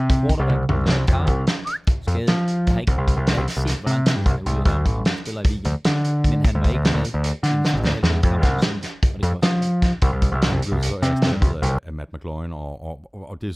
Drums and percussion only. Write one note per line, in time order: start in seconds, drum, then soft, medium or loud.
0.10 kick loud
0.10 closed hi-hat medium
0.29 kick medium
0.29 closed hi-hat medium
0.50 high tom medium
0.69 mid tom medium
0.89 snare medium
1.08 kick medium
1.08 closed hi-hat medium
1.27 kick medium
1.27 closed hi-hat medium
1.47 snare medium
1.47 closed hi-hat medium
1.67 closed hi-hat medium
1.87 kick loud
1.87 closed hi-hat medium
2.08 closed hi-hat medium
2.27 snare loud
2.27 closed hi-hat medium
2.48 closed hi-hat medium
2.67 kick medium
2.67 closed hi-hat medium
2.87 kick medium
2.87 closed hi-hat medium
3.08 kick medium
3.08 closed hi-hat medium
3.27 snare medium
3.27 closed hi-hat medium
3.48 snare soft
3.48 closed hi-hat medium
3.67 snare soft
3.67 closed hi-hat medium
3.87 closed hi-hat medium
4.06 snare loud
4.06 closed hi-hat medium
4.26 kick medium
4.26 closed hi-hat medium
4.46 closed hi-hat medium
4.65 kick medium
4.65 closed hi-hat medium
4.86 kick medium
4.86 closed hi-hat medium
5.05 snare loud
5.05 closed hi-hat medium
5.26 closed hi-hat medium
5.45 kick loud
5.45 closed hi-hat medium
5.65 closed hi-hat medium
5.85 snare loud
5.85 closed hi-hat medium
6.05 closed hi-hat medium
6.24 kick medium
6.24 closed hi-hat medium
6.45 kick medium
6.45 closed hi-hat medium
6.64 kick medium
6.64 closed hi-hat medium
6.85 snare loud
6.85 closed hi-hat medium
7.05 closed hi-hat medium
7.24 closed hi-hat medium
7.43 snare soft
7.43 closed hi-hat medium
7.65 snare medium
7.84 snare medium
8.04 snare medium
8.23 kick medium
8.23 closed hi-hat medium
8.43 kick medium
8.43 snare soft
8.43 closed hi-hat medium
8.62 snare loud
8.62 closed hi-hat medium
8.83 snare soft
8.83 closed hi-hat medium
9.03 kick medium
9.03 closed hi-hat medium
9.23 closed hi-hat medium
9.43 snare loud
9.43 closed hi-hat medium
9.62 closed hi-hat medium
9.82 kick medium
9.82 snare soft
9.82 closed hi-hat medium
10.02 kick loud
10.02 closed hi-hat medium
10.22 kick medium
10.22 closed hi-hat medium
10.42 snare loud
10.42 closed hi-hat medium
10.62 closed hi-hat medium
10.83 closed hi-hat medium
11.03 snare soft
11.03 closed hi-hat medium
11.22 snare loud
11.22 closed hi-hat medium
11.42 kick medium
11.42 closed hi-hat medium
11.63 closed hi-hat medium